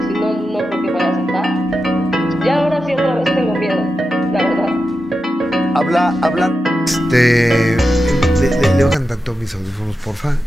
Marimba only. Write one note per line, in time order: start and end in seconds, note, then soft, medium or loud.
0.00 0.13 G#3 medium
0.00 0.13 B3 medium
0.00 0.13 C#4 medium
0.00 0.13 E4 loud
0.15 0.37 G#3 medium
0.15 0.37 B3 medium
0.15 0.37 C#4 medium
0.15 0.37 E4 medium
0.71 0.93 G#3 medium
0.71 0.93 B3 medium
0.71 0.93 C#4 medium
0.71 0.93 E4 medium
1.00 1.40 F#3 medium
1.00 1.40 B3 medium
1.00 1.40 C#4 medium
1.00 1.40 D#4 medium
1.44 1.64 F#3 medium
1.44 1.64 B3 medium
1.44 1.64 C#4 medium
1.44 1.64 D#4 medium
1.85 2.06 F#3 medium
1.85 2.06 B3 medium
1.85 2.07 C#4 medium
1.85 2.07 D#4 medium
2.13 2.39 E3 medium
2.13 2.39 G#3 medium
2.13 2.39 C#4 medium
2.13 2.39 E4 loud
2.41 2.63 E3 medium
2.41 2.63 G#3 medium
2.41 2.63 C#4 medium
2.41 2.63 E4 medium
2.98 3.19 E3 medium
2.98 3.20 G#3 medium
2.98 3.20 C#4 medium
2.98 3.20 E4 medium
3.26 3.66 F#3 medium
3.26 3.66 B3 medium
3.26 3.66 C#4 medium
3.26 3.66 D#4 loud
3.70 3.90 F#3 medium
3.70 3.90 B3 medium
3.70 3.90 C#4 medium
3.70 3.90 D#4 medium
4.11 4.33 F#3 medium
4.11 4.33 B3 medium
4.11 4.33 C#4 medium
4.11 4.33 D#4 medium
4.39 4.66 G#3 medium
4.39 4.66 B3 medium
4.39 4.66 C#4 medium
4.39 4.66 E4 medium
4.67 4.89 G#3 medium
4.67 4.89 B3 medium
4.67 4.89 C#4 medium
4.67 4.89 E4 medium
5.24 5.46 G#3 medium
5.24 5.46 B3 medium
5.24 5.46 C#4 medium
5.24 5.46 E4 medium
5.52 5.93 F#3 medium
5.52 5.93 B3 medium
5.52 5.93 C#4 medium
5.52 5.93 D#4 medium
5.96 6.16 F#3 medium
5.96 6.17 B3 medium
5.96 6.17 C#4 medium
5.96 6.17 D#4 medium
6.37 6.59 F#3 medium
6.37 6.59 B3 medium
6.37 6.59 C#4 medium
6.37 6.59 D#4 medium
6.65 6.92 E3 medium
6.65 6.92 G#3 medium
6.65 6.92 C#4 medium
6.65 6.92 E4 loud
6.94 7.16 E3 medium
6.94 7.16 G#3 medium
6.94 7.16 C#4 medium
6.94 7.16 E4 medium
7.50 7.72 E3 medium
7.50 7.72 G#3 medium
7.50 7.72 C#4 medium
7.50 7.72 E4 medium
7.78 8.19 F#3 medium
7.78 8.19 B3 medium
7.78 8.19 C#4 medium
7.78 8.19 D#4 loud
8.22 8.61 F#3 medium
8.22 8.61 B3 medium
8.22 8.61 C#4 medium
8.22 8.61 D#4 medium
8.63 8.90 F#3 medium
8.63 8.90 B3 medium
8.63 8.90 C#4 medium
8.63 8.90 D#4 medium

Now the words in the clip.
Si no, no creo que vaya a aceptar. Ya ahora sí otra vez tengo miedo, la verdad. Habla, hablando. Este, le, bajan tanto mis audífonos, porfa.